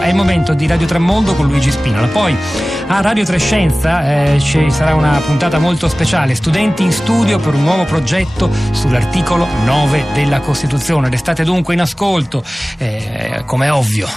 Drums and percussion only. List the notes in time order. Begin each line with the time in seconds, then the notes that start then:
0.25 kick, ride
0.68 kick, crash
0.83 hi-hat pedal
1.11 kick, crash
1.25 kick
1.68 kick, snare, hi-hat pedal, ride
1.97 ride
2.11 kick, ride
2.54 kick, snare, hi-hat pedal, ride
2.97 kick, ride
3.40 kick, snare, hi-hat pedal, ride
3.69 ride
3.83 kick, ride
4.26 kick, snare, hi-hat pedal, ride
4.55 ride
4.69 kick, ride
5.12 kick, snare, hi-hat pedal, ride
5.56 kick, ride
5.86 kick, crash
6.01 hi-hat pedal
6.31 ride
6.45 kick, ride
6.91 kick, snare, hi-hat pedal, ride
7.37 snare
7.54 snare
7.69 snare
7.86 snare, hi-hat pedal
8.20 kick, crash
8.36 kick, crash
8.71 cymbal swell